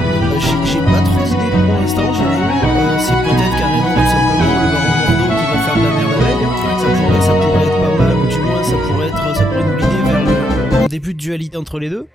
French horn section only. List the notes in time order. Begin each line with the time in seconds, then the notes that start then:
Already playing: E4
0.42 C#4
1.31 B3
1.76 D#4
2.20 C#4
2.63 D#4
3.08 F#4
3.52 D#4
4.40 C#4
4.84 B3
5.30 C#4
5.74 E4
6.19 G#4
6.64 F#4
7.08 A#4
7.99 G#4
8.44 F#4
8.90 G4
9.15 E4
9.36 D4
9.54 C4
9.67 B3
9.82 C4
10.13 D4
10.26 C4
10.42 A3
10.58 B3
10.71 C4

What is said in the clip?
Mhm. Euh, j'ai pas trop d'idées pour l'instant, j'avoue. C'est peut-être carrément tout simplement le Baron Mordo qui va faire de la merde avec. Hein. Ouais. Ça pourrait, ça pourrait être pas mal, ou du moins ça pourrait être, ça pourrait nous l'idée vers le, le- un début de dualité entre les deux.